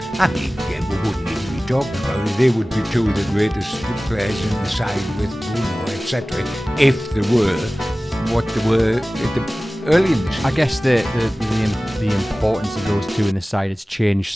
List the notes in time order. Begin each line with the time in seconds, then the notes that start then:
Already playing: D3 A3 B3 F#4 A4
0.01 closed hi-hat
0.12 snare, low conga
0.23 E2 B4, closed hi-hat, low conga
0.35 snare
0.45 F#1, kick, closed hi-hat
0.58 B3 D4 F#4 A4 B4, snare
0.67 kick, closed hi-hat, high bongo
0.81 kick, closed hi-hat, high conga
0.91 A1 E3 A3 C#4 E4 G4 A4, kick, closed hi-hat
1.03 snare
1.13 A4, kick, closed hi-hat
1.25 C#4 E4 G4 A4, snare
1.36 E4, snare, closed hi-hat
1.48 C#4, low conga
1.58 G3, kick, closed hi-hat
1.71 C#4, closed hi-hat
1.81 E4, closed hi-hat
1.93 C#4, snare, low conga
2.03 C#2 C#4 E4 G4 B4, closed hi-hat, low conga
2.26 snare, closed hi-hat
2.39 snare
2.48 closed hi-hat
2.60 high bongo
2.71 A1 C#4 E4 G4 A4, closed hi-hat
2.83 C#4, snare
2.93 A4, closed hi-hat
3.06 C#2 G3 C#4 E4 G4 A4, kick
3.16 C#4, snare, closed hi-hat
3.28 G4, closed hi-hat, low conga
3.39 closed hi-hat
3.51 kick
3.61 closed hi-hat
3.73 snare, low conga
3.83 B1 C#4 E4 G4 A4 B4, kick, closed hi-hat, low conga
3.96 snare
4.06 kick, closed hi-hat
4.18 G4, snare
4.29 snare, closed hi-hat
4.41 E1, snare
4.51 B1 D3 B3 D4 F#4 A4, kick, closed hi-hat
4.64 snare
4.73 B4, kick, closed hi-hat
4.86 B3 D4 F#4 A4, snare
4.96 F#4, snare, closed hi-hat
5.09 D4, low conga
5.19 A3, kick, closed hi-hat
5.31 D4, closed hi-hat
5.42 F#4, closed hi-hat
5.54 E4, snare, low conga
5.63 E2 B3 D4 F#4 B4, closed hi-hat, low conga
5.87 snare, closed hi-hat
5.99 snare
6.09 closed hi-hat
6.22 high bongo
6.31 B1 B3 D4 F#4 A4, closed hi-hat
6.44 D4, snare
6.54 B4, closed hi-hat
6.67 D2 A3 B3 D4 F#4 A4, kick
6.77 D4, snare, closed hi-hat
6.89 A4, closed hi-hat, low conga
7.00 closed hi-hat
7.11 kick
7.22 snare, closed hi-hat
7.28 snare, closed hi-hat
7.34 snare, closed hi-hat, low conga
7.40 snare, closed hi-hat
7.44 E2 B4, closed hi-hat, low conga
7.56 snare
7.67 F#1, closed hi-hat
7.79 B3 D4 F#4 A4 B4, snare
7.90 kick, open hi-hat
8.12 A1 E3 A3 C#4 E4 G4 A4, kick, closed hi-hat
8.25 snare
8.35 A4, kick, closed hi-hat
8.47 C#4 E4 G4 A4, snare
8.57 E4, snare, closed hi-hat
8.69 C#4, low conga
8.79 G3, kick, closed hi-hat
8.92 C#4, closed hi-hat
9.02 E4, closed hi-hat
9.15 C#4, snare, low conga
9.24 C#2 C#4 E4 G4 B4, closed hi-hat, low conga
9.48 snare, closed hi-hat
9.60 snare
9.70 closed hi-hat
9.82 high bongo
9.92 A1 C#4 E4 G4 A4, closed hi-hat
10.05 C#4, snare
10.15 A4, closed hi-hat
10.27 C#2 G3 C#4 E4 G4 A4, kick
10.37 C#4, snare, closed hi-hat
10.49 G4, closed hi-hat, low conga
10.60 closed hi-hat
10.73 kick
10.83 closed hi-hat
10.96 snare, low conga
11.05 B1 C#4 E4 G4 A4 B4, kick, closed hi-hat, low conga
11.19 snare
11.28 kick, closed hi-hat
11.40 G4, snare
11.51 snare, closed hi-hat
11.63 E1, snare
11.72 B1 D3 B3 D4 F#4 A4, kick, closed hi-hat
11.86 snare
11.96 B4, kick, closed hi-hat
12.08 B3 D4 F#4 A4, snare
12.18 F#4, snare, closed hi-hat
12.31 D4, low conga
12.41 A3, kick, closed hi-hat
12.54 D4, closed hi-hat
12.64 F#4, closed hi-hat
12.76 E4, snare, low conga
12.86 E2 B3 D4 F#4 B4, closed hi-hat, low conga
13.09 snare, closed hi-hat
13.21 snare